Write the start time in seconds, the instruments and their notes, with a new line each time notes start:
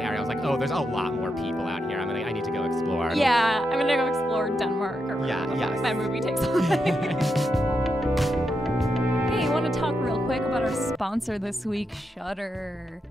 Already playing: tuba D#2, euphonium B3, trumpet C4 F#5, french horn A4
0.44 trumpet B3, french horn G4
0.88 trumpet A3, french horn F#4
1.33 tuba E2, trumpet G3 G5, euphonium B3, french horn E4
1.77 trumpet A3, french horn F#4
2.22 euphonium B3, trumpet B3 G5, french horn G4
3.11 euphonium B3, trumpet E4 G5, french horn B4
4.46 trumpet B3, french horn G4
4.88 tuba C2, trumpet C4 E5, euphonium C4, french horn A4
5.33 euphonium D4
5.78 euphonium E4
6.22 euphonium E4, trumpet E4, french horn C5
6.67 tuba C2, euphonium D4, trumpet F#4 F#5, french horn D5
7.14 trumpet E4, french horn C5
8.03 trumpet D4, french horn B4
8.47 tuba B1, trumpet C4 G5, euphonium D4, french horn A4
8.93 euphonium B3
9.38 trumpet D5
9.83 trumpet B3, french horn G4
10.27 tuba A1, euphonium C4, trumpet F#4 E5, french horn C5
10.72 trumpet D4, french horn B4